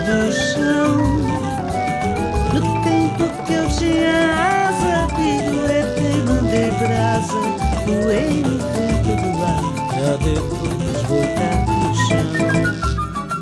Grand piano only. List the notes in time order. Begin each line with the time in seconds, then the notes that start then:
Already playing: E3 E4 G4
0.26 C3 C4 C5
0.55 F#3 F#4 A4
0.84 C3 C4 C5
1.14 F#3 F#4 A4
1.29 C3 C4 C5
1.59 F#3 F#4 F#5
1.73 B3 B4 D5
2.03 G#3 G#4 B4
2.18 E3 E4 E5
2.31 G#3 G#4 B4
2.61 E3 E4 E5
2.89 G3 G4 A4
3.19 D3 D4 D5
3.48 F#3 F#4 A4
3.63 D3 D4 D5
3.92 D3 D4
4.06 F#3 F#4
4.36 G3 G4
4.66 F#3 F#4
4.95 D4 D5
5.25 G#3 G#4
5.53 B3 B4
5.68 D4 D5
5.83 B3 B4
6.13 C4 C5
6.27 C3 C4
6.41 E3 E4
6.70 G3 G4
6.99 E3 E4
7.29 C4 C5
7.58 E3 E4
7.88 F#3 F#4
8.02 B3 B4
8.17 F#3 F#4
8.46 B3 B4
8.60 B2 B3
8.74 D3 D4
9.04 E3 E4
9.33 D3 D4
9.63 C4 C5
9.92 F3 F4
10.21 F3 F4
10.36 B3 B4
10.51 F3 F4
10.80 C4 C5
10.95 C3 C4
11.09 E3 E4
11.38 G3 G4
11.67 E3 E4
11.96 C4 C5
12.11 A3 C4 E4
12.39 A3 C4 E4
12.54 A3 C4 E4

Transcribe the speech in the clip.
do chão. Tempo que eu tinha asa, piruetei, mandei brasa, voei no vento do ar, pra depois voltar pro chão.